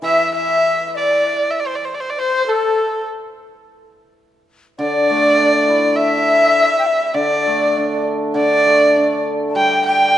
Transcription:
0.02 1.84 E3 medium
0.02 0.32 E5 medium
0.02 0.33 E5 medium
0.33 0.88 E5 medium
0.33 0.91 E5 medium
0.88 0.97 E5 medium
0.95 1.49 D5 medium
0.95 1.52 D5 medium
1.51 1.61 E5 medium
1.60 1.68 D5 medium
1.67 1.77 C5 medium
1.75 1.87 D5 medium
1.85 1.96 C5 medium
1.94 2.02 D5 medium
2.00 2.12 C5 medium
2.10 2.21 D5 medium
2.17 2.43 C5 medium
2.17 2.51 C5 medium
2.46 3.01 A4 medium
2.46 3.06 A4 medium
4.79 6.57 D3 medium
4.79 5.94 D5 medium
4.79 5.97 D5 loud
5.10 6.29 A3 soft
5.40 6.58 D4 medium
5.69 6.87 E4 soft
5.96 7.16 E5 loud
5.96 6.76 E5 loud
6.79 6.88 G5 medium
6.87 7.17 E5 medium
7.14 8.33 D3 medium
7.14 8.05 D5 medium
7.14 8.06 D5 medium
7.46 8.65 A3 soft
7.77 8.95 D4 soft
8.34 10.16 D3 medium
8.34 9.22 D5 medium
8.34 9.23 D5 loud
8.66 9.87 A3 soft
8.96 10.17 D4 soft
9.49 9.58 A5 medium
9.55 10.17 G3 medium
9.55 9.86 G5 medium
9.55 9.85 G5 loud
9.87 10.17 G5 loud
9.87 10.17 G5 medium

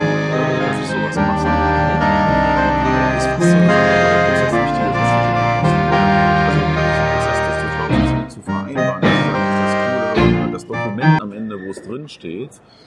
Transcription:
0.00 1.09 G#1 medium
0.00 0.26 G#2 medium
0.00 1.09 G#2 medium
0.00 1.08 D#3 medium
0.00 1.09 G#3 soft
0.00 1.09 G#3 medium
0.00 1.09 C4 medium
0.00 1.10 C4 soft
0.00 1.09 D#4 medium
0.00 0.84 G#4 medium
0.00 0.33 D5 loud
0.05 1.10 G#4 medium
0.29 0.56 C3 medium
0.29 0.57 D#5 medium
0.58 0.71 C3 medium
0.58 0.72 F5 medium
0.87 1.13 G#2 medium
0.87 1.14 C5 medium
1.15 2.22 D#2 medium
1.15 1.28 G2 medium
1.15 2.22 D#3 medium
1.15 2.22 G3 medium
1.15 2.22 A#3 medium
1.15 2.22 D4 medium
1.15 1.43 D4 medium
1.15 1.42 G4 medium
1.15 2.23 G4 medium
1.15 1.28 A#4 medium
1.43 1.95 D#2 medium
1.43 2.24 A#3 medium
1.43 1.99 D4 medium
1.43 1.96 G4 loud
1.99 2.51 G2 medium
1.99 3.08 D4 medium
1.99 3.08 D#4 medium
1.99 2.58 A#4 loud
2.25 3.33 C2 medium
2.25 3.34 C3 medium
2.25 3.33 D#3 medium
2.25 3.33 C4 medium
2.25 3.34 C4 medium
2.25 3.34 D4 medium
2.25 3.34 G4 medium
2.56 2.69 G#2 medium
2.56 2.69 C5 medium
2.83 3.35 C3 medium
2.83 3.36 G4 medium
2.83 3.36 D#5 medium
3.37 4.45 F2 medium
3.37 4.44 D#3 medium
3.37 3.65 F3 medium
3.37 4.45 F3 medium
3.37 4.44 G#3 medium
3.37 4.45 G#3 medium
3.37 4.45 C4 medium
3.37 4.45 D#4 medium
3.37 4.45 F4 medium
3.37 3.67 C5 medium
3.37 4.22 D#5 medium
3.37 3.66 G#5 medium
3.41 4.46 F4 medium
3.68 4.19 C3 medium
3.68 4.47 G#4 medium
3.68 4.47 C5 medium
3.68 4.25 F5 loud
4.24 4.49 C3 medium
4.24 4.49 D#5 loud
4.49 5.57 A#1 medium
4.49 5.57 A#2 medium
4.49 4.63 A#2 medium
4.49 5.56 D3 medium
4.49 5.56 A#3 medium
4.49 5.57 A#3 medium
4.49 5.57 C4 medium
4.49 5.57 D4 medium
4.49 4.93 F4 medium
4.49 4.64 D5 loud
4.53 5.58 F4 medium
4.79 4.85 G#2 medium
4.79 4.86 C5 medium
4.93 5.32 A#2 medium
4.93 5.59 F4 medium
4.93 5.32 D5 loud
5.35 5.61 A#2 medium
5.35 5.61 D5 medium
5.61 7.79 D#2 medium
5.61 5.76 G2 medium
5.61 7.79 D#3 medium
5.61 7.78 G3 medium
5.61 7.79 G3 medium
5.61 7.79 A#3 medium
5.61 7.79 D#4 medium
5.61 7.79 F4 medium
5.61 5.90 F4 medium
5.61 7.80 F4 medium
5.61 5.90 G4 medium
5.61 5.76 C5 medium
5.91 6.44 G2 medium
5.91 7.00 F4 medium
5.91 6.75 G4 medium
5.91 6.49 A#4 loud
6.47 6.60 D3 medium
6.47 6.60 F5 medium
6.76 7.58 A#2 medium
6.76 7.87 G4 medium
6.76 7.87 A#4 medium
6.76 7.58 D#5 medium
7.89 8.14 C2 medium
7.89 8.14 C3 medium
7.89 8.14 G3 medium
7.89 8.14 A#3 medium
7.89 8.14 C4 medium
7.89 8.14 D#4 medium
8.47 8.60 G2 medium
8.47 8.61 A#4 medium
8.76 8.88 C3 medium
8.76 8.89 D#5 loud
9.02 9.27 G1 medium
9.02 9.27 G1 loud
9.02 9.27 G2 medium
9.02 9.17 A#2 medium
9.02 9.27 C3 medium
9.02 9.27 G3 medium
9.02 9.27 A#3 medium
9.02 9.28 C4 medium
9.02 9.27 D#4 medium
9.02 9.28 D#4 medium
9.02 9.32 G4 medium
9.02 10.13 A#4 medium
9.02 9.17 D5 loud
9.33 9.85 G2 medium
9.33 10.13 D#4 medium
9.33 10.13 G4 medium
9.33 9.85 C5 medium
10.15 10.40 A#1 medium
10.15 10.40 A#1 loud
10.15 10.40 A#2 loud
10.15 10.39 D3 medium
10.15 10.39 F3 medium
10.15 10.40 A#3 medium
10.15 10.40 D4 medium
10.15 10.40 F4 medium
10.73 10.86 A#2 medium
10.73 10.85 D5 medium
11.01 11.19 D#3 loud
11.01 11.19 G5 loud

